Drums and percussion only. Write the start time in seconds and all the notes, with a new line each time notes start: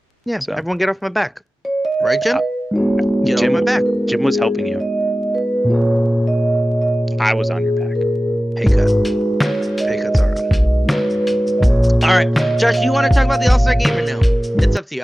8.66 kick, shaker
8.87 shaker
9.05 closed hi-hat, shaker
9.40 finger snap, snare, shaker
9.62 shaker
9.78 closed hi-hat, shaker
10.15 kick, shaker
10.36 shaker
10.51 kick, closed hi-hat, shaker
10.89 finger snap, snare, shaker
11.10 shaker
11.27 closed hi-hat, shaker
11.47 shaker
11.62 kick, shaker
11.83 shaker
12.01 closed hi-hat, shaker
12.36 finger snap, snare, shaker
12.58 shaker
12.74 closed hi-hat, shaker
13.11 kick, shaker
13.33 shaker
13.47 kick, closed hi-hat, shaker
13.85 finger snap, snare, shaker
14.06 shaker
14.21 kick, closed hi-hat, shaker
14.43 shaker
14.59 kick, shaker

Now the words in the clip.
Yeah, So- everyone get off my back. Right, Jim? Uh, get Jim- off my back. Jim was helping you. I was on your back. Pay cut. Pay cuts are on. All right. Josh, you want to talk about the All Star game or no? It's up to you.